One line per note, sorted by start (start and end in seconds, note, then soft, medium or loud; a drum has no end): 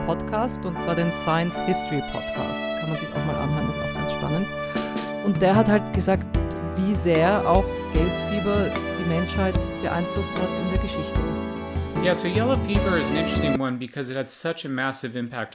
0.00 3.11 D2 medium
0.00 3.11 D3 medium
0.00 0.71 A3 medium
0.00 0.71 D4 soft
0.00 0.71 F#4 medium
0.00 0.71 C#5 medium
0.00 0.13 E5 soft
0.75 1.51 A3 medium
0.75 1.51 D4 soft
0.75 1.51 F#4 soft
0.75 1.51 A4 medium
0.75 1.52 D5 medium
1.54 2.31 A3 soft
1.54 2.31 D4 soft
1.54 2.31 F#4 soft
1.54 2.31 D5 medium
1.54 2.15 F#5 medium
2.15 2.95 E5 medium
2.35 3.11 A3 soft
2.35 3.11 D4 soft
2.35 3.11 F#4 soft
2.35 3.11 D5 medium
2.95 3.13 D5 medium
3.14 6.31 D2 soft
3.14 6.31 D3 soft
3.14 3.91 A3 medium
3.14 3.91 D4 soft
3.14 3.91 F#4 soft
3.14 5.91 D5 medium
3.14 3.91 D5 medium
3.95 4.71 A3 soft
3.95 4.71 D4 soft
3.95 4.71 F#4 soft
3.95 4.71 D5 medium
4.75 5.51 A3 medium
4.75 5.51 D4 medium
4.75 5.51 F#4 soft
4.75 5.52 D5 medium
4.75 snare soft
4.96 snare soft
5.35 high tom medium
5.55 6.31 A3 medium
5.55 6.31 D4 medium
5.55 6.31 F#4 medium
5.55 6.31 E5 medium
5.55 mid tom medium
5.94 floor tom medium
6.14 floor tom medium
6.34 12.71 E2 medium
6.34 9.51 E2 medium
6.34 9.51 E3 medium
6.34 9.52 E3 soft
6.34 7.95 E3 medium
6.34 12.71 G3 medium
6.34 7.11 B3 medium
6.34 9.52 D4 medium
6.34 7.11 E4 medium
6.34 7.11 G4 medium
6.34 7.11 D5 medium
6.34 kick medium
6.34 floor tom medium
6.56 6.94 B3 soft
6.76 7.15 E4 soft
6.95 7.34 B3 soft
6.95 floor tom soft
7.15 7.91 B3 medium
7.15 7.91 E4 soft
7.15 7.55 E4 soft
7.15 7.91 G4 soft
7.15 7.91 B4 medium
7.15 7.91 D5 medium
7.15 cross-stick medium
7.36 7.74 B3 soft
7.55 8.35 E4 soft
7.55 kick medium
7.55 floor tom soft
7.76 8.14 B3 soft
7.95 11.45 E3 medium
7.95 8.71 B3 medium
7.95 8.71 E4 soft
7.95 8.71 G4 soft
7.95 8.71 A4 medium
7.95 8.76 E5 medium
7.95 kick medium
7.95 floor tom soft
8.15 8.54 B3 soft
8.35 8.75 E4 medium
8.55 8.94 B3 soft
8.55 floor tom medium
8.75 9.51 B3 medium
8.75 9.51 E4 soft
8.75 9.15 E4 soft
8.75 9.51 G4 soft
8.75 9.51 D5 medium
8.75 9.56 D5 medium
8.75 cross-stick medium
8.95 9.34 B3 soft
9.15 9.95 E4 medium
9.35 9.63 B3 soft
9.35 floor tom soft
9.55 11.15 E2 medium
9.55 12.71 E2 soft
9.55 12.71 E3 soft
9.55 10.31 A3 medium
9.55 12.72 A3 soft
9.55 12.72 C#4 medium
9.55 10.31 E4 soft
9.55 10.31 G4 soft
9.55 10.31 C#5 medium
9.55 11.92 C#5 medium
9.55 kick medium
9.55 floor tom medium
9.75 10.14 G4 soft
9.95 10.34 E4 medium
10.15 10.55 G4 soft
10.15 floor tom soft
10.35 11.11 A3 medium
10.35 11.11 E4 soft
10.35 10.74 E4 soft
10.35 11.11 G4 soft
10.35 10.42 B4 soft
10.35 cross-stick medium
10.42 11.14 C#5 medium
10.56 10.95 G4 soft
10.75 11.55 E4 soft
10.75 kick medium
10.75 floor tom soft
10.96 11.35 G4 soft
11.15 12.83 E2 soft
11.15 11.91 A3 medium
11.15 11.91 E4 medium
11.15 11.91 G4 medium
11.15 11.91 B4 medium
11.15 kick medium
11.15 floor tom soft
11.36 11.75 G4 soft
11.56 11.95 E4 soft
11.75 12.14 G4 soft
11.75 floor tom soft
11.95 12.71 A3 medium
11.95 12.71 E4 medium
11.95 12.34 E4 soft
11.95 12.71 G4 medium
11.95 12.71 A4 medium
11.95 high tom soft
12.15 12.55 G4 soft
12.35 12.76 E4 medium
12.35 mid tom medium
12.55 12.83 G4 soft
12.55 floor tom medium
12.75 13.56 D2 loud
12.75 13.56 D3 medium
12.75 13.56 F#3 medium
12.75 13.51 A3 medium
12.75 13.56 A3 medium
12.75 13.51 D4 medium
12.75 13.51 F#4 medium
12.75 13.56 F#4 medium
12.75 13.55 A4 medium
12.75 13.51 C#5 medium
12.75 13.13 C#5 medium
12.75 kick loud
12.75 floor tom loud
12.75 crash medium
13.16 13.56 C#4 medium
13.16 13.56 E5 medium
13.35 floor tom medium